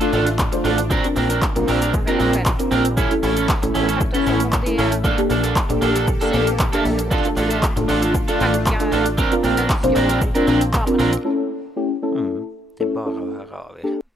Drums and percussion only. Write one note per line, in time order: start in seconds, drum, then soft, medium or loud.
0.01 closed hi-hat medium
0.01 shaker medium
0.13 open hi-hat medium
0.13 shaker soft
0.27 closed hi-hat medium
0.27 shaker medium
0.39 kick loud
0.39 clap loud
0.39 shaker medium
0.53 closed hi-hat medium
0.53 shaker medium
0.65 open hi-hat medium
0.65 shaker medium
0.78 closed hi-hat medium
0.78 shaker medium
0.91 kick loud
0.91 shaker medium
1.04 closed hi-hat soft
1.04 shaker soft
1.16 open hi-hat medium
1.16 shaker medium
1.30 closed hi-hat medium
1.30 shaker medium
1.42 kick loud
1.42 clap loud
1.42 shaker medium
1.56 closed hi-hat medium
1.56 shaker medium
1.68 open hi-hat medium
1.68 shaker medium
1.82 closed hi-hat medium
1.82 shaker medium
1.94 kick loud
1.94 shaker medium
2.08 closed hi-hat medium
2.08 shaker medium
2.20 open hi-hat medium
2.20 shaker soft
2.33 closed hi-hat medium
2.33 shaker medium
2.46 kick loud
2.46 clap loud
2.46 shaker medium
2.60 closed hi-hat medium
2.60 shaker medium
2.72 open hi-hat medium
2.72 shaker soft
2.85 closed hi-hat medium
2.85 shaker medium
2.97 kick loud
2.97 shaker medium
3.11 closed hi-hat soft
3.11 shaker soft
3.23 open hi-hat medium
3.23 shaker medium
3.37 closed hi-hat medium
3.37 shaker medium
3.49 kick loud
3.49 clap loud
3.49 shaker medium
3.63 closed hi-hat medium
3.63 shaker medium
3.75 open hi-hat medium
3.75 shaker medium
3.89 closed hi-hat medium
3.89 shaker medium
4.01 kick loud
4.01 shaker medium
4.14 closed hi-hat medium
4.14 shaker medium
4.27 open hi-hat medium
4.27 shaker soft
4.40 closed hi-hat medium
4.40 shaker medium
4.52 kick loud
4.52 clap loud
4.52 shaker medium
4.66 closed hi-hat medium
4.66 shaker medium
4.79 open hi-hat medium
4.79 shaker soft
4.92 closed hi-hat medium
4.92 shaker medium
5.04 kick loud
5.04 shaker medium
5.18 closed hi-hat soft
5.18 shaker soft
5.30 open hi-hat medium
5.30 shaker medium
5.44 closed hi-hat medium
5.44 shaker medium
5.56 kick loud
5.56 clap loud
5.56 shaker medium
5.70 closed hi-hat medium
5.70 shaker medium
5.82 open hi-hat medium
5.82 shaker medium
5.96 closed hi-hat medium
5.96 shaker medium
6.08 kick loud
6.08 shaker medium
6.21 closed hi-hat medium
6.21 shaker medium
6.34 open hi-hat medium
6.34 shaker soft
6.47 closed hi-hat medium
6.47 shaker medium
6.59 kick loud
6.59 clap loud
6.59 shaker medium
6.73 closed hi-hat medium
6.73 shaker medium
6.85 open hi-hat medium
6.85 shaker soft
6.99 closed hi-hat medium
6.99 shaker medium
7.11 kick loud
7.11 shaker medium
7.25 closed hi-hat soft
7.25 shaker soft
7.37 open hi-hat medium
7.37 shaker medium
7.51 closed hi-hat medium
7.51 shaker medium
7.63 kick loud
7.63 clap loud
7.63 shaker medium
7.77 closed hi-hat medium
7.77 shaker medium
7.89 open hi-hat medium
7.89 shaker medium
8.03 closed hi-hat medium
8.03 shaker medium
8.15 kick loud
8.15 shaker medium
8.28 closed hi-hat medium
8.28 shaker medium
8.40 open hi-hat medium
8.40 shaker soft
8.54 closed hi-hat medium
8.54 shaker medium
8.66 kick loud
8.66 clap loud
8.66 shaker medium
8.80 closed hi-hat medium
8.80 shaker medium
8.92 open hi-hat medium
8.92 shaker soft
9.06 closed hi-hat medium
9.06 shaker medium
9.18 kick loud
9.18 shaker medium
9.32 closed hi-hat soft
9.32 shaker soft
9.44 open hi-hat medium
9.44 shaker medium
9.57 closed hi-hat medium
9.57 shaker medium
9.70 kick loud
9.70 clap loud
9.70 shaker medium
9.84 closed hi-hat medium
9.84 shaker medium
9.96 open hi-hat medium
9.96 shaker medium
10.09 closed hi-hat medium
10.09 shaker medium
10.21 kick loud
10.21 shaker medium
10.35 closed hi-hat medium
10.35 shaker medium
10.47 open hi-hat medium
10.47 shaker soft
10.61 closed hi-hat medium
10.61 shaker medium
10.73 kick loud
10.73 clap loud
10.73 shaker medium
10.87 closed hi-hat medium
10.87 shaker medium
10.99 open hi-hat medium
10.99 shaker soft
11.13 closed hi-hat medium
11.13 shaker medium